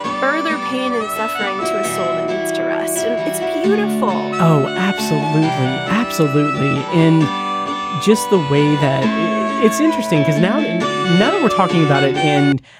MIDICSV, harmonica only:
0, 0, Header, 1, 2, 480
1, 0, Start_track
1, 0, Key_signature, 2, "major"
1, 0, Tempo, 448096
1, 41, Time_signature, 4, 2, 24, 8
1, 13416, End_track
2, 0, Start_track
2, 0, Title_t, "Harmonica"
2, 0, Program_c, 0, 22
2, 40, Note_on_c, 0, 74, 90
2, 959, Note_off_c, 0, 74, 0
2, 972, Note_on_c, 0, 74, 86
2, 1096, Note_on_c, 0, 76, 87
2, 1112, Note_off_c, 0, 74, 0
2, 1458, Note_on_c, 0, 78, 85
2, 1475, Note_off_c, 0, 76, 0
2, 1592, Note_on_c, 0, 74, 80
2, 1608, Note_off_c, 0, 78, 0
2, 1712, Note_on_c, 0, 76, 89
2, 1728, Note_off_c, 0, 74, 0
2, 2438, Note_off_c, 0, 76, 0
2, 4634, Note_on_c, 0, 76, 91
2, 4996, Note_on_c, 0, 78, 89
2, 5012, Note_off_c, 0, 76, 0
2, 5357, Note_on_c, 0, 81, 92
2, 5373, Note_off_c, 0, 78, 0
2, 5583, Note_off_c, 0, 81, 0
2, 5594, Note_on_c, 0, 81, 96
2, 5825, Note_on_c, 0, 79, 90
2, 5841, Note_off_c, 0, 81, 0
2, 6072, Note_on_c, 0, 78, 86
2, 6088, Note_off_c, 0, 79, 0
2, 6298, Note_on_c, 0, 76, 85
2, 6314, Note_off_c, 0, 78, 0
2, 7255, Note_on_c, 0, 69, 74
2, 7272, Note_off_c, 0, 76, 0
2, 7377, Note_on_c, 0, 71, 83
2, 7393, Note_off_c, 0, 69, 0
2, 7729, Note_off_c, 0, 71, 0
2, 7735, Note_on_c, 0, 74, 84
2, 8181, Note_off_c, 0, 74, 0
2, 8208, Note_on_c, 0, 74, 80
2, 8689, Note_on_c, 0, 71, 88
2, 8705, Note_off_c, 0, 74, 0
2, 9649, Note_off_c, 0, 71, 0
2, 9655, Note_on_c, 0, 73, 89
2, 10598, Note_off_c, 0, 73, 0
2, 10598, Note_on_c, 0, 71, 89
2, 11052, Note_off_c, 0, 71, 0
2, 11599, Note_on_c, 0, 74, 103
2, 11840, Note_on_c, 0, 78, 101
2, 11856, Note_off_c, 0, 74, 0
2, 12085, Note_on_c, 0, 76, 88
2, 12101, Note_off_c, 0, 78, 0
2, 12308, Note_off_c, 0, 76, 0
2, 12314, Note_on_c, 0, 74, 90
2, 12748, Note_off_c, 0, 74, 0
2, 12792, Note_on_c, 0, 78, 95
2, 12894, Note_off_c, 0, 78, 0
2, 13027, Note_on_c, 0, 79, 100
2, 13263, Note_on_c, 0, 78, 110
2, 13279, Note_off_c, 0, 79, 0
2, 13416, Note_off_c, 0, 78, 0
2, 13416, End_track
0, 0, End_of_file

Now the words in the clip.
further pain and suffering to a soul that needs to rest. And it's beautiful. Oh, absolutely. Absolutely. And just the way that it's interesting because now that now that we're talking about it and